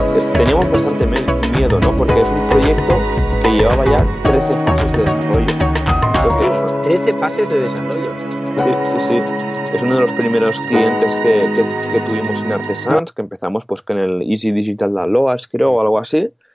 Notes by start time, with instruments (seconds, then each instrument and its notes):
Already playing: grand piano C#3 C#4 B4 D#5, string section C#3 G#3 B3 C#4 E4
0.08 shaker
0.20 shaker
0.35 log drum bass C#2, synth pluck E4 B4 C#5, cross-stick, shaker
0.47 kick, clap, shaker
0.62 cross-stick, high conga, shaker
0.74 synth pluck E4 B4 C#5, high conga, low conga, shaker
0.89 shaker
1.01 kick, shaker
1.16 cross-stick, snare, shaker
1.28 log drum bass B1, synth pluck E4 B4 C#5, shaker
1.43 cross-stick, snare, shaker
1.55 log drum bass C#2, kick, clap, high conga, shaker
1.70 cross-stick, mid tom, shaker
1.82 log drum bass B1, synth pluck E4 B4 C#5, kick, snare, high conga, low conga, shaker
1.97 log drum bass B1, shaker
2.08 log drum bass G#1, grand piano G#3 D#4 B4 F#5, synth pluck F#4 G#4 B4, string section F#4 B4 A#5, kick, low conga, shaker
2.24 shaker
2.36 shaker
2.51 log drum bass G#1, synth pluck F#4 G#4 B4, cross-stick, shaker
2.64 kick, clap, shaker
2.78 cross-stick, high conga, shaker
2.90 log drum bass G#1, synth pluck F#4 G#4 B4, high conga, low conga, shaker
3.06 shaker
3.17 log drum bass B1, kick, shaker
3.32 log drum bass G#1, shaker
3.44 synth pluck F#4 G#4 B4, cross-stick, shaker
3.59 log drum bass F#1, cross-stick, shaker
3.71 kick, clap, high conga, shaker
3.86 log drum bass G#1, synth pluck F#4 G#4 B4, mid tom, shaker
3.98 log drum bass F#1, kick, high conga, low conga, shaker
4.13 shaker
4.24 grand piano D#3 D#4 C#5 F#5, string section D#3 A#3 C#4 D#4, synth pluck D#4 F#4 C#5, kick, low conga, shaker
4.40 shaker
4.52 shaker
4.67 log drum bass D#2, synth pluck D#4 F#4 C#5, cross-stick, shaker
4.79 kick, clap, shaker
4.94 cross-stick, high conga, shaker
5.06 synth pluck D#4 F#4 C#5, high conga, low conga, shaker
5.21 shaker
5.33 kick, low conga, shaker
5.48 cross-stick, snare, shaker
5.60 log drum bass C#2, synth pluck D#4 F#4 C#5, shaker
5.75 cross-stick, snare, shaker
5.87 log drum bass D#2, grand piano F#5 D#6, kick, clap, high conga, shaker
6.02 grand piano D#5 C6, cross-stick, mid tom, shaker
6.14 log drum bass C#2, synth pluck D#4 F#4 C#5, grand piano F5 C#6, kick, snare, open hi-hat, high conga, low conga, shaker
6.30 log drum bass C#2, grand piano C#5 A#5, shaker
6.40 grand piano C#3 C#4 B4 E5, string section C#3 G#3 C#4 E4 B4, shaker
6.56 shaker
6.68 shaker
6.83 shaker
6.96 shaker
7.11 shaker
7.23 shaker
7.38 shaker
7.50 shaker
7.64 shaker
7.76 shaker
7.91 shaker
8.04 shaker
8.19 shaker
8.31 shaker
8.46 shaker
8.57 grand piano C#3 C#4 B4 F#5, string section A#5, shaker
8.72 shaker
8.85 shaker
8.99 shaker
9.12 shaker
9.27 shaker
9.39 shaker
9.54 shaker
9.66 shaker
9.81 shaker
9.93 shaker
10.08 shaker
10.20 shaker
10.35 shaker
10.48 shaker
10.62 shaker
10.73 string section G#2 D#3 B3 F#4, grand piano G#3 D#4 B4 F#5, shaker
10.89 shaker
11.01 shaker
11.16 shaker
11.28 shaker
11.43 shaker
11.55 shaker
11.70 shaker
11.82 shaker
11.97 shaker
12.09 shaker
12.24 shaker
12.36 shaker
12.51 shaker
12.63 shaker
12.78 shaker
12.89 string section D#2 D#3 F3 F#3 C#5, grand piano D#3 D#4 C#5 F5, shaker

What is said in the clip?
teníamos bastante miedo, ¿no? Porque es un proyecto que llevaba ya 13 fases de desarrollo. Madre, 13 fases de desarrollo. Sí, sí, sí. Es uno de los primeros clientes que, tuvimos en Artesans, que empezamos pues con el Easy Digital Downloads, creo, o algo así,